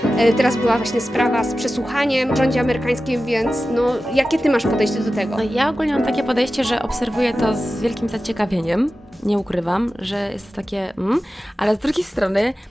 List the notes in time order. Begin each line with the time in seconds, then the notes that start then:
0.03 G#1 G#2 B3 D#4 F#4 G#4 D#5
0.07 D#4 B4
1.16 B3 D#4 F#4 G#4 F#5
2.29 D#2 D#3 C#4 D#4 G4 A#4 D#5
3.44 C#4 D#4 G4 A#4 D#5
4.05 C#5 G5
4.25 D#5 A#5
4.45 C#5 G5
4.64 G#1 G#2 B3 D#4 F#4 G#4 C#5
4.73 D#5
5.94 B3 D#4 F#4 G#4 E5
6.03 F#5
6.65 G#5 C#6
6.89 F#5 B5
7.13 D#5 G#5
7.33 B3 D#4
7.39 G#1 F#4 G#4
7.45 D#5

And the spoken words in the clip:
E, Teraz była właśnie sprawa z przesłuchaniem w rządzie amerykańskim, więc no, jakie ty masz podejście do tego? Ja ogólnie mam takie podejście, że obserwuję to z wielkim zaciekawieniem. Nie ukrywam, że jest takie. Mm, ale z drugiej strony,